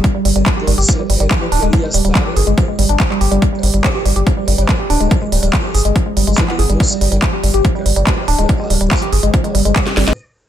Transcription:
<<
  \new Staff \with { instrumentName = "Synth arpeggio sound" } { \clef bass \time 4/4 \tempo 4 = 142 g16 g16 g16 g16 f16 g'16 g16 g'16 f16 g16 g16 g16 f16 g'16 d'16 aes16 | f16 aes16 g16 g16 f16 g'16 aes'16 aes16 f16 aes16 g16 d'16 f16 g16 g'16 g16 | r16 g16 g16 g16 f16 g'16 g16 g'16 f16 g16 g16 g16 f16 g'16 d'16 aes16 | f16 aes16 g16 g16 f16 g'16 aes'16 aes16 f16 aes16 g16 aes16 f16 b16 aes'16 g16 |
g16 g16 g16 g16 f16 g'16 g16 g'16 f16 g16 g16 g16 f16 g'16 d'16 aes16 | f16 aes16 g16 g16 f16 g'16 aes'16 aes16 f16 aes16 g16 aes16 g16 g'16 g16 aes16 | }
  \new Staff \with { instrumentName = "Analog synth bass" } { \clef bass \time 4/4 r8 g,,16 g,,16 r8 g,,16 g,,16 r8 g,,16 g,,16 r8 d,,16 d,,16 | r8 d,,16 d,,16 r8 g,,16 g,,16 r8 g,,16 g,,16 r8 g,,16 g,,16 | r8 g,,16 g,,16 r8 g,,16 g,,16 r8 g,,16 g,,16 r8 d,,16 d,,16 | r8 d,,16 d,,16 r8 g,,16 g,,16 r8 g,,16 g,,16 r8 g,,16 g,,16 |
r8 g,,16 g,,16 r8 g,,16 g,,16 r8 g,,16 g,,16 r8 d,,16 d,,16 | r8 d,,16 d,,16 r8 g,,16 g,,16 r8 g,,16 g,,16 r8 g,,16 g,,16 | }
  \new DrumStaff \with { instrumentName = "Drums" } \drummode { \time 4/4 <hh bd>8 hho16 hh16 <hc hh bd>8 hho16 hh16 <hh bd>8 hho16 hh16 <hc hh bd>8 hho16 hh16 | <hh bd>8 hho16 hh16 <hc hh bd>8 hho16 hh16 <hh bd>8 hho16 hh16 <hc hh bd>16 hc16 hho16 hh16 | <hh bd>8 hho16 hh16 <hc hh bd>8 hho16 hh16 <hh bd>8 hho16 hh16 <hc hh bd>8 hho16 hh16 | <hh bd>8 hho16 hh16 <hc hh bd>8 hho16 hh16 <hh bd>8 hho16 hh16 <hc hh bd>16 hc16 hho16 hh16 |
<hh bd>8 hho16 hh16 <hc hh bd>8 hho16 hh16 <hh bd>8 hho16 hh16 <hc hh bd>8 hho16 hh16 | <hh bd>8 hho16 hh16 <hc hh bd>16 hh16 hho16 hh16 <hh bd>16 hh16 hho16 hh16 <hc hh bd>16 <hh sn>16 <hho sn>16 <hh sn>16 | }
>>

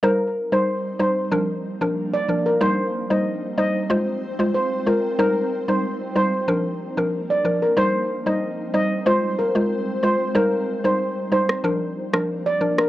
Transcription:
<<
  \new Staff \with { instrumentName = "Ambient pad" } { \time 4/4 \key c \minor \tempo 4 = 93 r1 | <c' c''>1~ | <c' c''>2 r2 | c''1~ |
c''2 r2 | }
  \new Staff \with { instrumentName = "Steel pan" } { \time 4/4 \key c \minor bes'16 r8 c''16 r8 c''16 r4. d''16 r16 bes'16 | c''16 r8 ees''16 r8 ees''16 r4 r16 c''16 r16 bes'16 r16 | bes'16 r8 c''16 r8 c''16 r4. d''16 r16 bes'16 | c''16 r8 ees''16 r8 ees''16 r16 c''16 r16 bes'16 r8. c''16 r16 |
bes'16 r8 c''16 r8 c''16 r4. d''16 r16 bes'16 | }
  \new Staff \with { instrumentName = "Synth pluck" } { \time 4/4 \key c \minor <g ees' c''>16 r8 <g ees' c''>16 r8 <g ees' c''>16 r16 <f d' bes'>16 r8 <f d' bes'>16 r8 <f d' bes'>16 r16 | <g ees' c''>16 r8 <g ees' c''>16 r8 <g ees' c''>16 r16 <aes f' c''>16 r8 <aes f' c''>16 r8 <aes f' c''>16 r16 | <g ees' c''>16 r8 <g ees' c''>16 r8 <g ees' c''>16 r16 <f d' bes'>16 r8 <f d' bes'>16 r8 <f d' bes'>16 r16 | <g ees' c''>16 r8 <g ees' c''>16 r8 <g ees' c''>16 r16 <aes f' c''>16 r8 <aes f' c''>16 r8 <aes f' c''>16 r16 |
<g ees' c''>16 r8 <g ees' c''>16 r8 <g ees' c''>16 r16 <f d' bes'>16 r8 <f d' bes'>16 r8 <f d' bes'>16 r16 | }
  \new DrumStaff \with { instrumentName = "Drums" } \drummode { \time 4/4 r4 r4 r4 r4 | r4 r4 r4 r4 | r4 r4 r4 r4 | r4 r4 r4 r4 |
r4 r8. ss16 r8. ss16 r8. ss16 | }
>>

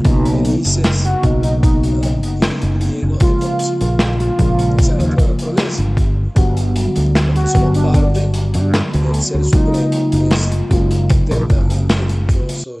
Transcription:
<<
  \new Staff \with { instrumentName = "Soft synth lead" } { \time 4/4 \key b \lydian \tempo 4 = 76 r4 r16 fis'8 dis'16 dis'16 r4. r16 | eis'4~ eis'16 eis'4 r4. r16 | r4 r16 fis'8 d'16 d'16 r4. r16 | dis'4 r2. | }
  \new Staff \with { instrumentName = "FM electric piano" } { \clef bass \time 4/4 \key b \lydian <cis fis ais b dis'>4. <cis fis ais b dis'>2~ <cis fis ais b dis'>8 | <cis eis gis ais eis'>4. <cis eis gis ais eis'>2 r8 | <d fis g b fis'>4. <d fis g b fis'>2~ <d fis g b fis'>8 | <cis fis gis ais eis'>4. <cis fis gis ais eis'>2~ <cis fis gis ais eis'>8 | }
  \new Staff \with { instrumentName = "Fretless electric bass" } { \clef bass \time 4/4 \key b \lydian b,,8 r16 fis,,8 r16 b,,4~ b,,16 fis,,16 r16 fis,,16 r16 fis,,16 | r8. ais,,8 r16 ais,,8 r16 dis,16 r8. g,,8 r16 | g,,8 r16 d,8 r16 g,,4~ g,,16 g,16 r16 d,16 r16 d,16 | r8. fis,,8 r16 fis,,8 r16 ais,,16 fis,,4 r8 | }
  \new DrumStaff \with { instrumentName = "Drums" } \drummode { \time 4/4 <hh bd>16 hh16 hh16 hh16 <hh sn>16 hh16 <hh bd>16 hh16 <hh bd>16 hh16 hh16 hh16 <hh sn>16 hh16 hh8 | <hh bd>16 hh16 hh16 hh16 <hh sn>16 hh16 <hh bd>16 hh16 <hh bd>16 hh16 <hh bd>16 hh16 <hh sn>16 hh16 <hh bd>8 | <hh bd>16 hh16 hh16 hh16 <hh sn>16 hh16 <hh bd>16 hh16 <hh bd>16 hh16 hh16 hh16 <hh sn>16 hh16 hh8 | <hh bd>16 hh16 hh16 hh16 <hh sn>16 hh16 <hh bd>16 hh16 <hh bd>16 hh16 <hh bd>16 hh16 <hh sn>16 hh16 <hh bd>16 hh16 | }
>>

